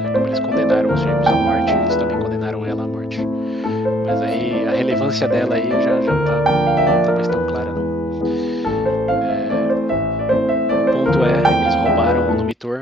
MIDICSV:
0, 0, Header, 1, 2, 480
1, 0, Start_track
1, 0, Key_signature, 0, "minor"
1, 0, Tempo, 376648
1, 1153, Time_signature, 3, 2, 24, 8
1, 1631, Tempo, 414938
1, 2111, Tempo, 451128
1, 2591, Tempo, 500835
1, 4031, Tempo, 443131
1, 4991, Tempo, 388601
1, 7391, Tempo, 416089
1, 8351, Tempo, 439883
1, 10751, Tempo, 398671
1, 12191, Tempo, 375940
1, 13151, Tempo, 426743
1, 14336, End_track
2, 0, Start_track
2, 0, Title_t, "Grand piano"
2, 0, Program_c, 0, 0
2, 0, Control_c, 0, 64, 127
2, 0, Note_on_c, 0, 45, 46
2, 0, Note_on_c, 0, 76, 70
2, 56, Note_on_c, 0, 74, 61
2, 183, Note_on_c, 0, 72, 68
2, 185, Note_off_c, 0, 45, 0
2, 194, Note_off_c, 0, 74, 0
2, 201, Note_on_c, 0, 57, 36
2, 208, Note_on_c, 0, 60, 40
2, 223, Control_c, 0, 64, 0
2, 227, Note_off_c, 0, 76, 0
2, 416, Note_on_c, 0, 76, 65
2, 446, Note_off_c, 0, 72, 0
2, 646, Note_off_c, 0, 57, 0
2, 649, Note_off_c, 0, 60, 0
2, 658, Note_on_c, 0, 74, 81
2, 676, Note_off_c, 0, 76, 0
2, 682, Note_on_c, 0, 52, 45
2, 687, Note_on_c, 0, 57, 44
2, 697, Note_on_c, 0, 60, 51
2, 894, Note_on_c, 0, 72, 68
2, 908, Note_off_c, 0, 74, 0
2, 1099, Note_off_c, 0, 52, 0
2, 1102, Note_off_c, 0, 57, 0
2, 1108, Note_off_c, 0, 60, 0
2, 1132, Note_on_c, 0, 70, 75
2, 1137, Note_off_c, 0, 72, 0
2, 1150, Note_on_c, 0, 53, 37
2, 1153, Note_on_c, 0, 38, 54
2, 1157, Note_on_c, 0, 58, 36
2, 1168, Note_on_c, 0, 65, 36
2, 1347, Control_c, 0, 64, 127
2, 1360, Note_on_c, 0, 74, 70
2, 1373, Note_off_c, 0, 70, 0
2, 1581, Note_off_c, 0, 53, 0
2, 1586, Note_off_c, 0, 58, 0
2, 1592, Note_off_c, 0, 65, 0
2, 1610, Note_on_c, 0, 79, 87
2, 1617, Note_off_c, 0, 38, 0
2, 1619, Note_off_c, 0, 74, 0
2, 1632, Note_on_c, 0, 40, 49
2, 1634, Note_on_c, 0, 57, 36
2, 1640, Note_on_c, 0, 60, 34
2, 1643, Control_c, 0, 64, 0
2, 1643, Note_on_c, 0, 64, 38
2, 1838, Control_c, 0, 64, 127
2, 1848, Note_on_c, 0, 77, 57
2, 1858, Note_off_c, 0, 79, 0
2, 2067, Note_off_c, 0, 57, 0
2, 2070, Note_off_c, 0, 60, 0
2, 2071, Note_off_c, 0, 64, 0
2, 2086, Note_off_c, 0, 40, 0
2, 2088, Note_on_c, 0, 76, 78
2, 2102, Note_off_c, 0, 77, 0
2, 2103, Note_on_c, 0, 40, 48
2, 2104, Note_on_c, 0, 56, 37
2, 2113, Note_on_c, 0, 62, 35
2, 2119, Note_on_c, 0, 65, 38
2, 2126, Control_c, 0, 64, 0
2, 2320, Control_c, 0, 64, 127
2, 2325, Note_on_c, 0, 71, 59
2, 2334, Note_off_c, 0, 76, 0
2, 2545, Note_off_c, 0, 56, 0
2, 2549, Note_off_c, 0, 62, 0
2, 2552, Note_off_c, 0, 65, 0
2, 2568, Note_on_c, 0, 69, 58
2, 2573, Note_off_c, 0, 40, 0
2, 2581, Note_off_c, 0, 71, 0
2, 2590, Note_on_c, 0, 45, 43
2, 2601, Control_c, 0, 64, 0
2, 2796, Control_c, 0, 64, 127
2, 3067, Note_off_c, 0, 45, 0
2, 3088, Note_on_c, 0, 60, 31
2, 3094, Note_on_c, 0, 64, 34
2, 3538, Note_off_c, 0, 60, 0
2, 3541, Note_off_c, 0, 64, 0
2, 3563, Note_off_c, 0, 69, 0
2, 3575, Note_on_c, 0, 57, 38
2, 3581, Note_on_c, 0, 60, 38
2, 3582, Note_on_c, 0, 64, 43
2, 3588, Control_c, 0, 64, 0
2, 3994, Note_off_c, 0, 57, 0
2, 3997, Note_off_c, 0, 60, 0
2, 3998, Note_off_c, 0, 64, 0
2, 4020, Note_on_c, 0, 69, 63
2, 4034, Note_on_c, 0, 45, 45
2, 4251, Control_c, 0, 64, 127
2, 4251, Note_on_c, 0, 72, 56
2, 4266, Note_off_c, 0, 69, 0
2, 4500, Note_on_c, 0, 77, 68
2, 4507, Note_off_c, 0, 45, 0
2, 4510, Note_off_c, 0, 72, 0
2, 4518, Note_on_c, 0, 57, 34
2, 4519, Note_on_c, 0, 60, 32
2, 4527, Note_on_c, 0, 64, 36
2, 4533, Control_c, 0, 64, 0
2, 4734, Note_on_c, 0, 76, 51
2, 4751, Note_off_c, 0, 77, 0
2, 4947, Note_off_c, 0, 57, 0
2, 4947, Note_off_c, 0, 60, 0
2, 4951, Note_off_c, 0, 64, 0
2, 4966, Note_on_c, 0, 74, 67
2, 4978, Note_off_c, 0, 76, 0
2, 4986, Note_on_c, 0, 57, 38
2, 4992, Note_on_c, 0, 60, 40
2, 4996, Note_on_c, 0, 64, 44
2, 5216, Note_on_c, 0, 72, 58
2, 5227, Note_off_c, 0, 74, 0
2, 5424, Note_off_c, 0, 57, 0
2, 5428, Note_off_c, 0, 60, 0
2, 5430, Note_off_c, 0, 64, 0
2, 5452, Note_on_c, 0, 76, 70
2, 5463, Note_off_c, 0, 72, 0
2, 5471, Note_on_c, 0, 45, 43
2, 5698, Control_c, 0, 64, 127
2, 5820, Note_on_c, 0, 74, 62
2, 5821, Note_off_c, 0, 76, 0
2, 5941, Note_on_c, 0, 72, 64
2, 5944, Note_off_c, 0, 45, 0
2, 5955, Note_off_c, 0, 74, 0
2, 5966, Note_on_c, 0, 57, 36
2, 5971, Note_on_c, 0, 60, 34
2, 5973, Control_c, 0, 64, 0
2, 5973, Note_on_c, 0, 64, 39
2, 6194, Note_on_c, 0, 76, 66
2, 6204, Note_off_c, 0, 72, 0
2, 6405, Note_off_c, 0, 57, 0
2, 6408, Note_off_c, 0, 60, 0
2, 6409, Note_off_c, 0, 64, 0
2, 6439, Note_on_c, 0, 74, 83
2, 6442, Note_off_c, 0, 76, 0
2, 6464, Note_on_c, 0, 60, 46
2, 6465, Note_on_c, 0, 57, 45
2, 6472, Note_on_c, 0, 64, 51
2, 6674, Note_on_c, 0, 72, 68
2, 6675, Note_off_c, 0, 74, 0
2, 6867, Note_off_c, 0, 60, 0
2, 6868, Note_off_c, 0, 57, 0
2, 6872, Note_off_c, 0, 64, 0
2, 6892, Note_on_c, 0, 70, 84
2, 6903, Note_off_c, 0, 72, 0
2, 6918, Note_on_c, 0, 38, 54
2, 7121, Note_on_c, 0, 74, 75
2, 7131, Note_off_c, 0, 70, 0
2, 7132, Control_c, 0, 64, 127
2, 7369, Note_on_c, 0, 79, 88
2, 7382, Note_off_c, 0, 38, 0
2, 7382, Note_off_c, 0, 74, 0
2, 7393, Note_on_c, 0, 53, 42
2, 7395, Note_on_c, 0, 58, 42
2, 7402, Note_on_c, 0, 62, 44
2, 7610, Note_on_c, 0, 77, 68
2, 7624, Note_off_c, 0, 79, 0
2, 7731, Note_on_c, 0, 76, 83
2, 7742, Note_off_c, 0, 77, 0
2, 7826, Note_off_c, 0, 53, 0
2, 7828, Note_off_c, 0, 58, 0
2, 7831, Note_off_c, 0, 62, 0
2, 7839, Note_on_c, 0, 74, 91
2, 7859, Note_on_c, 0, 58, 50
2, 7860, Note_off_c, 0, 76, 0
2, 7863, Note_on_c, 0, 53, 51
2, 7869, Note_on_c, 0, 62, 53
2, 7887, Control_c, 0, 64, 0
2, 8083, Note_on_c, 0, 70, 69
2, 8092, Note_off_c, 0, 74, 0
2, 8299, Note_off_c, 0, 58, 0
2, 8301, Note_off_c, 0, 53, 0
2, 8304, Note_off_c, 0, 62, 0
2, 8329, Note_on_c, 0, 71, 67
2, 8339, Note_off_c, 0, 70, 0
2, 8351, Note_on_c, 0, 40, 46
2, 8579, Control_c, 0, 64, 127
2, 8820, Note_off_c, 0, 40, 0
2, 8827, Note_on_c, 0, 52, 35
2, 8835, Note_on_c, 0, 56, 31
2, 8836, Note_on_c, 0, 59, 37
2, 9279, Note_off_c, 0, 52, 0
2, 9284, Note_off_c, 0, 56, 0
2, 9284, Note_off_c, 0, 59, 0
2, 9316, Note_off_c, 0, 71, 0
2, 9328, Note_on_c, 0, 56, 38
2, 9329, Note_on_c, 0, 52, 38
2, 9337, Note_on_c, 0, 59, 43
2, 9344, Control_c, 0, 64, 0
2, 9770, Note_off_c, 0, 56, 0
2, 9771, Note_off_c, 0, 52, 0
2, 9775, Note_off_c, 0, 59, 0
2, 9808, Note_on_c, 0, 69, 71
2, 9823, Note_on_c, 0, 33, 49
2, 10033, Control_c, 0, 64, 127
2, 10036, Note_on_c, 0, 72, 58
2, 10044, Note_off_c, 0, 69, 0
2, 10277, Note_off_c, 0, 33, 0
2, 10281, Note_off_c, 0, 72, 0
2, 10286, Note_on_c, 0, 77, 78
2, 10304, Control_c, 0, 64, 0
2, 10308, Note_on_c, 0, 52, 34
2, 10310, Note_on_c, 0, 57, 33
2, 10314, Note_on_c, 0, 60, 35
2, 10508, Note_on_c, 0, 76, 56
2, 10522, Note_off_c, 0, 77, 0
2, 10719, Note_off_c, 0, 52, 0
2, 10720, Note_off_c, 0, 57, 0
2, 10722, Note_off_c, 0, 60, 0
2, 10740, Note_on_c, 0, 74, 75
2, 10744, Note_off_c, 0, 76, 0
2, 10757, Note_on_c, 0, 52, 45
2, 10764, Note_on_c, 0, 57, 45
2, 10765, Note_on_c, 0, 60, 45
2, 10975, Note_on_c, 0, 72, 60
2, 10990, Note_off_c, 0, 74, 0
2, 11186, Note_off_c, 0, 52, 0
2, 11190, Note_off_c, 0, 57, 0
2, 11190, Note_off_c, 0, 60, 0
2, 11213, Note_on_c, 0, 76, 73
2, 11221, Note_off_c, 0, 72, 0
2, 11236, Note_on_c, 0, 33, 48
2, 11456, Control_c, 0, 64, 127
2, 11572, Note_on_c, 0, 74, 65
2, 11577, Note_off_c, 0, 76, 0
2, 11692, Note_on_c, 0, 72, 75
2, 11699, Note_off_c, 0, 33, 0
2, 11703, Note_off_c, 0, 74, 0
2, 11713, Note_on_c, 0, 52, 35
2, 11716, Note_on_c, 0, 57, 37
2, 11720, Note_on_c, 0, 60, 43
2, 11727, Control_c, 0, 64, 0
2, 11927, Note_on_c, 0, 76, 72
2, 11947, Note_off_c, 0, 72, 0
2, 12145, Note_off_c, 0, 52, 0
2, 12146, Note_off_c, 0, 57, 0
2, 12149, Note_off_c, 0, 60, 0
2, 12177, Note_off_c, 0, 76, 0
2, 12177, Note_on_c, 0, 74, 87
2, 12197, Note_on_c, 0, 52, 47
2, 12203, Note_on_c, 0, 57, 51
2, 12209, Note_on_c, 0, 60, 53
2, 12403, Note_on_c, 0, 72, 76
2, 12422, Note_off_c, 0, 74, 0
2, 12616, Note_off_c, 0, 52, 0
2, 12619, Note_off_c, 0, 57, 0
2, 12622, Note_off_c, 0, 60, 0
2, 12639, Note_on_c, 0, 70, 84
2, 12646, Note_off_c, 0, 72, 0
2, 12656, Note_on_c, 0, 38, 59
2, 12659, Note_on_c, 0, 53, 43
2, 12668, Note_on_c, 0, 58, 42
2, 12677, Note_on_c, 0, 65, 41
2, 12883, Note_on_c, 0, 74, 73
2, 12885, Note_off_c, 0, 70, 0
2, 12886, Control_c, 0, 64, 127
2, 13103, Note_off_c, 0, 53, 0
2, 13108, Note_off_c, 0, 58, 0
2, 13112, Note_off_c, 0, 65, 0
2, 13136, Note_off_c, 0, 38, 0
2, 13141, Note_on_c, 0, 79, 94
2, 13146, Note_off_c, 0, 74, 0
2, 13158, Note_on_c, 0, 57, 41
2, 13166, Note_on_c, 0, 40, 52
2, 13167, Control_c, 0, 64, 0
2, 13169, Note_on_c, 0, 60, 39
2, 13175, Note_on_c, 0, 64, 40
2, 13338, Control_c, 0, 64, 127
2, 13373, Note_on_c, 0, 77, 69
2, 13378, Note_off_c, 0, 79, 0
2, 13569, Note_off_c, 0, 57, 0
2, 13575, Note_off_c, 0, 60, 0
2, 13578, Note_off_c, 0, 64, 0
2, 13599, Note_on_c, 0, 76, 87
2, 13603, Note_off_c, 0, 40, 0
2, 13606, Note_off_c, 0, 77, 0
2, 13618, Note_on_c, 0, 56, 42
2, 13619, Note_on_c, 0, 40, 59
2, 13626, Control_c, 0, 64, 0
2, 13628, Note_on_c, 0, 62, 42
2, 13635, Note_on_c, 0, 65, 43
2, 13834, Note_on_c, 0, 71, 65
2, 13841, Note_off_c, 0, 76, 0
2, 13842, Control_c, 0, 64, 127
2, 14054, Note_off_c, 0, 56, 0
2, 14060, Note_off_c, 0, 62, 0
2, 14063, Note_off_c, 0, 65, 0
2, 14084, Note_on_c, 0, 69, 64
2, 14086, Note_off_c, 0, 40, 0
2, 14090, Note_off_c, 0, 71, 0
2, 14096, Note_on_c, 0, 45, 46
2, 14110, Control_c, 0, 64, 0
2, 14336, Note_off_c, 0, 45, 0
2, 14336, Note_off_c, 0, 69, 0
2, 14336, End_track
0, 0, End_of_file